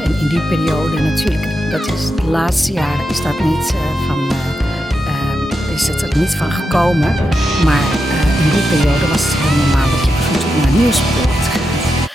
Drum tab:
CC |----------------|----------------|----------------|x---------------|
HH |o---o---o---o---|o---o---o---o---|o---o-----------|--o-o-o-o-o-o-o-|
SD |----r-------r---|----o-------o---|----o---o-------|---oo-------oo--|
T1 |----------------|----------------|----------oo----|----------------|
T2 |----------------|----------------|------------o---|----------------|
FT |----------------|----------------|--------------oo|----------------|
BD |o-------o-----o-|o-------o-----o-|o-------o-------|o-o---o---o-----|

CC |----------------|
HH |o-o-o-o-o-o-o-o-|
SD |---oo-------o---|
T1 |----------------|
T2 |----------------|
FT |----------------|
BD |o-o---o---o-----|